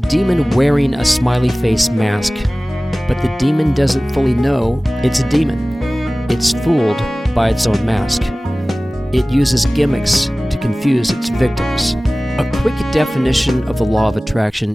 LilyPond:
<<
  \new Staff \with { instrumentName = "Grand piano" } { \time 5/4 \key b \lydian \tempo 4 = 125 dis'4 cis'4 b8 dis'8 fis'8 dis'8 b8 b8~ | b8 dis'4 eis'8 eis'4 fis'4 gis'4 | dis'4 cis'4 b8 dis'8 fis'8 dis'8 b8 b8~ | b8 dis'4 eis'8 eis'4 fis'4 gis'4 |
cis'8 dis'8 cis'8 dis'4 cis'4 eis'8 eis'4 | dis'8 dis'8 cis'4 ais4 cis'8 dis'4 r8 | }
  \new Staff \with { instrumentName = "Cello" } { \time 5/4 \key b \lydian b4 ais4 dis'8 b8 ais4 gis4 | fis4 eis4 fis4 gis4. r8 | b4 ais4 dis'8 b8 ais8 b8 cis'4 | b1 r4 |
ais8 gis4 fis8 gis8 ais8 ais8 gis8 cis'8 ais8 | b4 cis'2 r2 | }
  \new Staff \with { instrumentName = "Tonewheel organ" } { \time 5/4 \key b \lydian r1 r4 | r1 r4 | r1 r4 | r2. r8 dis''8 eis''8 gis''8 |
r1 r4 | r1 r4 | }
  \new Staff \with { instrumentName = "Tonewheel organ" } { \clef bass \time 5/4 \key b \lydian r1 r4 | r1 r4 | r16 <dis gis cis'>8 <dis gis cis'>4. r16 <dis gis ais>4. r16 <dis gis cis'>16 <dis gis cis'>8 | r16 <dis gis cis'>8 <dis gis cis'>4. r16 <dis gis cis'>4. r16 <dis gis b>16 <dis gis cis'>8 |
<dis gis cis'>4 <dis gis cis'>4 <dis gis cis'>4 <dis gis ais>4 <dis gis dis'>4 | <dis gis cis'>4 <dis gis cis'>4 <dis gis ais>4 <dis gis ais>4 <dis gis cis'>4 | }
  \new Staff \with { instrumentName = "Fretless electric bass" } { \clef bass \time 5/4 \key b \lydian b,,2 b,,2 r4 | fis,,2 r8 cis,2 fis,,8 | b,,2 b,,2 r4 | b,,2 r8 fis,4 fis,,8 gis,,8 ais,,8 |
ais,,2 r4. ais,,4. | b,,2 r8 b,,2 r8 | }
  \new DrumStaff \with { instrumentName = "Drums" } \drummode { \time 5/4 <hh bd>8 hh8 <hh sn>8 hh8 hh8 hh8 <hh sn>8 hh8 hh8 hh8 | <hh bd>8 hh8 <hh sn>8 hh8 hh8 hh8 <hh sn>8 hh8 hh8 hh8 | <hh bd>8 hh8 <hh sn>8 hh8 hh8 hh8 <hh sn>8 hh8 hh8 hh8 | <hh bd>8 <hh bd>8 <hh sn>8 <hh bd>8 <hh bd>8 hh8 <hh sn>8 hh8 <hh bd sn>8 hh8 |
<cymc bd>8 hh8 <hh sn>8 hh8 hh8 hh8 <hh sn>8 <hh sn>8 hh8 hh8 | <hh bd>8 hh8 <hh sn>8 hh8 hh8 hh8 <hh sn>8 hh8 hh8 hh8 | }
>>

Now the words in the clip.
demon wearing a smiley face mask, but the demon doesn't fully know it's a demon. It's fooled by its own mask. It uses gimmicks to confuse its victims. A quick definition of the law of attraction